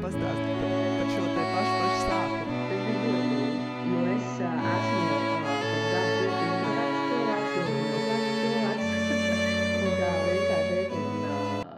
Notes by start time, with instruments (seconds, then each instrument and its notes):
Already playing: viola G#3
0.11 cello A2, violin C#4, viola E4
0.52 viola F#4, violin E5
0.96 viola E4
1.37 cello A2, viola C#4, violin F#4
1.75 violin E5
2.11 violin E4
2.47 cello B2, viola B3, violin D4 E5
2.84 violin E5
3.54 cello B2, viola B3
3.90 violin E5
4.58 cello A2, viola C#4, violin E4
4.96 violin C#5
5.45 violin G#4
5.61 cello A2, viola C#4, violin A4
5.96 violin C#5
6.28 violin F#4
6.63 cello C#3, violin E4 C#5
6.99 violin C#5
7.32 violin G#4
7.66 cello C#3, viola A3, violin A4
8.04 violin C#5
8.79 cello F#2, violin D5
9.18 violin C#5
9.53 violin D5
9.85 viola F#3, violin C#5
10.20 viola G#3
10.56 viola A3
10.91 cello G#2, viola B3, violin B4 E5
11.28 viola D4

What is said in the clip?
Pastāst par, par šo te pašu, pašu sākumu. Tas bija ļoti grūti, jo es esmu pēc dabas ļoti introverts cilvēks, ļoti noslēgts cilvēks. un tā vienkārši iet un